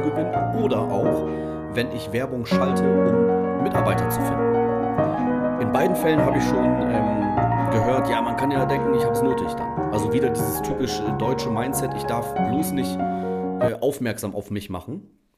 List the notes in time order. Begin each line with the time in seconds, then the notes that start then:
Already playing: A1 C4 F#5
0.00 A4
0.16 D#5
0.33 A#1 F5
0.54 B3
0.71 G#4
0.90 D5
1.03 D#2 A#3 D#4 F#4 D#5
2.51 F#2 C#5
2.68 F#5
2.72 A#3
2.84 A#4
2.94 C#4 C#5
3.13 A#3 A#4
3.29 F#5
3.44 C#5
3.53 C#4
3.59 F#5
3.74 A#1 C#5
3.90 F#5
3.96 A#3
4.07 A#4
4.19 C#4
4.24 C#5
4.38 A#3 A#4
4.54 F#5
4.69 C#5
4.79 C#4 F#5
4.98 G#1 D#5
5.14 G#5
5.18 B3
5.27 B4
5.38 D#4
5.44 D#5
5.58 B3 B4
5.74 G#5
5.89 D#5
5.99 D#4 G#5
6.17 B1 D#5
6.32 G#5
6.37 B3
6.46 B4
6.56 D#4
6.62 D#5
6.78 B3 B4
6.94 G#5
7.07 D#5
7.17 D#4
7.22 G#5
7.37 A#1 F5
7.52 A#5
7.58 C#4
7.68 C#5
7.82 F5
7.96 C#4 C#5
8.12 A#5
8.26 F5
8.40 A#5
8.55 C#2 F5
8.70 A#5
8.76 A#3
8.85 A#4
9.01 F5
9.15 A#3 A#4
9.31 A#5
9.45 F5
9.60 A#5
9.77 D#2 F#5
9.94 A#3 A#5
10.08 A#4
10.23 F#5
10.39 D#2 F#5
10.55 G#5
10.60 G#3
10.71 C5
10.89 F#5
11.05 C#2 F#5
11.22 A#5
11.26 A#3
11.38 C#5
11.56 F#5
11.73 C#2 F5
11.89 G#5
11.95 G#3
12.04 C#5 G#5
12.23 F5
12.36 F#2 F#5
12.62 F#3
12.81 C#4
12.99 F#3 F5
13.23 A#4
13.43 C#4
13.61 A#1 D#5